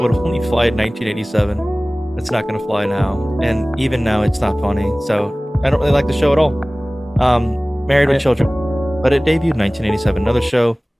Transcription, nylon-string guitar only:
0.00 0.11 B4 medium
0.13 1.61 B4 loud
1.58 2.26 F#4 medium
2.31 2.84 A4 medium
2.85 3.03 B4 medium
3.03 3.31 A4 loud
3.31 3.38 F#4 medium
3.39 4.06 E4 medium
4.11 4.47 F#4 medium
4.47 4.80 A4 medium
4.84 5.19 B4 medium
5.20 5.69 A4 medium
5.74 5.91 B4 medium
5.92 7.40 B4 loud
7.36 8.40 F#4 medium
8.45 9.89 C#5 loud
9.89 10.25 A4 medium
10.26 10.51 B4 loud

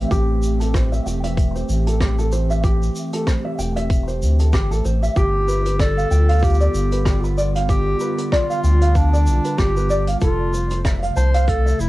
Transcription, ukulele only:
0.11 0.59 G4 loud
0.60 0.73 A4 medium
0.74 0.91 C5 medium
0.92 1.05 E5 medium
1.06 1.23 G5 medium
1.24 1.53 E5 medium
1.55 1.85 C5 medium
1.87 1.99 A4 medium
2.01 2.17 G4 medium
2.19 2.31 A4 medium
2.32 2.49 C5 medium
2.50 2.62 E5 medium
2.64 3.11 G4 medium
3.13 3.26 A4 medium
3.27 3.44 C5 medium
3.45 3.57 E5 medium
3.59 3.75 G5 medium
3.76 4.06 E5 medium
4.08 4.38 C5 medium
4.40 4.52 A4 medium
4.54 4.69 G4 medium
4.71 4.84 A4 medium
4.85 5.02 C5 medium
5.02 5.15 E5 medium
5.17 5.47 G4 loud
5.48 5.64 B4 medium
5.66 5.78 B4 medium
5.80 5.96 D5 medium
5.97 6.10 F5 medium
6.11 6.28 G5 medium
6.29 6.59 F5 loud
6.60 6.90 D5 medium
6.92 7.05 B4 medium
7.06 7.22 G4 medium
7.24 7.36 B4 medium
7.37 7.54 D5 medium
7.55 7.68 F5 medium
7.69 7.99 G4 medium
8.01 8.17 B4 medium
8.18 8.31 B4 medium
8.32 8.49 D5 medium
8.50 8.62 F5 medium
8.64 8.81 G5 medium
8.82 9.11 F5 medium
9.13 9.43 D5 medium
9.45 9.57 B4 medium
9.59 9.75 G4 medium
9.76 9.89 B4 medium
9.90 10.07 D5 medium
10.08 10.20 F5 medium
10.22 10.52 A4 loud
10.53 10.69 C5 medium
10.71 10.84 C5 medium
10.85 11.02 E5 medium
11.03 11.15 F5 medium
11.17 11.33 A5 medium
11.34 11.64 F5 loud
11.66 11.89 E5 medium

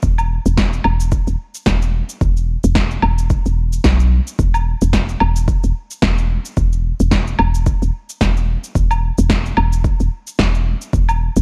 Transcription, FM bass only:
0.03 0.38 E1 medium
0.46 0.79 E1 loud
0.85 1.20 E1 loud
1.28 1.36 E1 medium
1.67 2.02 E1 medium
2.21 2.57 E1 medium
2.64 2.97 E1 loud
3.03 3.38 E1 loud
3.46 3.79 E1 medium
3.85 4.20 B1 medium
4.39 4.75 E1 medium
4.82 5.16 E1 loud
5.21 5.57 E1 loud
5.64 5.72 E1 medium
6.03 6.38 E1 medium
6.57 6.93 E1 medium
7.00 7.34 E1 loud
7.39 7.75 E1 loud
7.82 7.90 E1 medium
8.21 8.57 E1 medium
8.75 9.11 E1 medium
9.18 9.52 E1 loud
9.57 9.93 E1 loud
10.00 10.08 E1 medium
10.39 10.75 E1 loud
10.93 11.29 E1 medium
11.37 11.42 E1 loud

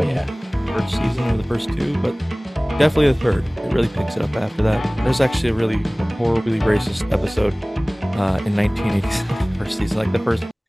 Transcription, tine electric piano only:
0.03 0.08 A#3 soft
0.03 0.08 E4 medium
0.28 0.34 A#3 soft
0.28 0.34 E4 soft
0.42 0.53 F#3 medium
0.53 0.67 G#3 medium
0.53 0.67 A#3 medium
0.53 0.67 E4 medium
0.79 0.92 F#3 medium
0.93 1.03 G#3 medium
0.93 1.03 A#3 medium
0.93 1.03 E4 medium
1.04 1.10 A#3 soft
1.04 1.10 E4 soft
1.30 1.43 F#3 medium
1.44 1.48 A#3 soft
1.44 1.48 E4 medium
1.54 1.68 G#3 medium
1.54 1.68 A#3 medium
1.54 1.68 E4 medium
1.80 1.93 F#3 medium
1.94 2.05 G#3 medium
1.94 2.04 A#3 medium
1.94 2.04 E4 medium
2.05 2.11 A#3 soft
2.05 2.11 E4 medium
2.31 2.36 A#3 soft
2.31 2.36 E4 soft
2.45 2.55 F#3 medium
2.55 2.69 G#3 medium
2.55 2.69 A#3 medium
2.55 2.69 E4 medium
2.81 2.95 F#3 medium
2.95 3.06 G#3 medium
2.95 3.05 A#3 medium
2.95 3.06 E4 medium
3.07 3.12 A#3 soft
3.07 3.12 E4 soft
3.32 3.45 E3 medium
3.46 3.50 A3 soft
3.46 3.50 D4 soft
3.57 3.70 F#3 medium
3.57 3.71 A3 medium
3.57 3.71 D4 medium
3.83 3.96 E3 medium
3.96 4.07 F#3 medium
3.96 4.07 A3 medium
3.96 4.07 D4 loud
4.08 4.14 A3 soft
4.08 4.14 D4 soft
4.33 4.39 A3 soft
4.33 4.39 D4 soft
4.47 4.58 E3 medium
4.58 4.72 F#3 medium
4.58 4.72 A3 medium
4.58 4.72 D4 medium
4.84 4.97 E3 medium
4.98 5.08 F#3 medium
4.98 5.08 A3 medium
4.98 5.08 D4 medium
5.09 5.15 A3 soft
5.09 5.15 D4 soft
5.34 5.48 E3 medium
5.49 5.53 A3 soft
5.49 5.53 D4 medium
5.59 5.73 F#3 medium
5.59 5.73 A3 medium
5.59 5.73 D4 medium
5.85 5.99 E3 medium
5.99 6.10 F#3 medium
5.99 6.09 A3 medium
5.99 6.09 D4 medium
6.11 6.16 A3 soft
6.11 6.16 D4 soft
6.36 6.41 A3 soft
6.36 6.41 D4 soft
6.50 6.61 E3 medium
6.61 6.75 F#3 medium
6.61 6.75 A3 medium
6.61 6.75 D4 medium
6.87 6.92 A3 soft
6.87 6.92 D4 soft
7.01 7.11 E3 medium
7.11 7.25 F#3 medium
7.11 7.25 A3 medium
7.11 7.25 D4 medium
7.37 7.51 F#3 medium
7.51 7.56 A#3 soft
7.51 7.56 E4 soft
7.62 7.76 G#3 medium
7.62 7.76 A#3 medium
7.62 7.76 E4 medium
7.88 8.01 F#3 medium
8.02 8.12 G#3 medium
8.02 8.12 A#3 medium
8.02 8.12 E4 medium
8.13 8.19 A#3 soft
8.13 8.19 E4 soft
8.38 8.44 A#3 soft
8.38 8.44 E4 soft
8.53 8.63 F#3 medium
8.64 8.77 G#3 medium
8.64 8.77 A#3 medium
8.64 8.78 E4 medium
8.89 9.03 F#3 medium
9.03 9.14 G#3 medium
9.03 9.13 A#3 medium
9.03 9.13 E4 medium
9.14 9.20 A#3 soft
9.14 9.20 E4 medium
9.40 9.53 F#3 medium
9.54 9.59 A#3 soft
9.54 9.59 E4 soft
9.65 9.79 G#3 medium
9.65 9.79 A#3 medium
9.65 9.79 E4 medium
9.91 10.04 F#3 medium
10.05 10.15 G#3 medium
10.05 10.15 A#3 medium
10.05 10.15 E4 medium
10.16 10.22 A#3 soft
10.16 10.22 E4 soft
10.42 10.47 A#3 soft
10.42 10.47 E4 soft

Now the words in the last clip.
yeah. First season or the first two, but definitely the third. It really picks it up after that. There's actually a really horribly racist episode uh, in 1987, I think the first season. Like the first